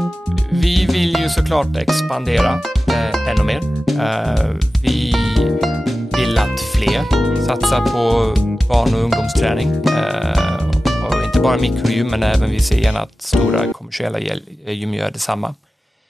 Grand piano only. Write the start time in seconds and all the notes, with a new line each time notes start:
5.35 D4 D#4 F4 G4 A#4
7.11 B3 D#4 F4 G#4 A#4
9.35 A#3 D#4 F4 G4 A#4
11.34 C4 D#4 F4 G#4 A#4
13.33 A#3 D4 F4 G4 A#4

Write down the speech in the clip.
vi vill ju såklart expandera eh, ännu mer. Eh, vi vill att fler satsar på barn och ungdomsträning. Eh, och inte bara mikrogym, men även vi ser gärna att stora kommersiella gym gör detsamma.